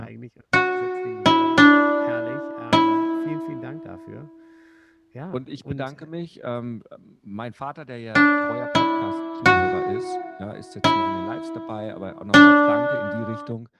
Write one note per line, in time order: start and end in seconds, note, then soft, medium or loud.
0.53 2.65 F#4 soft
1.26 2.72 E4 soft
1.58 4.00 D4 medium
2.73 5.81 E4 soft
8.15 10.58 D4 soft
8.75 10.32 E4 soft
9.46 10.16 F#4 medium
10.16 10.32 F4 medium
10.32 10.84 E4 medium
10.84 13.11 E4 medium
12.34 13.52 D4 medium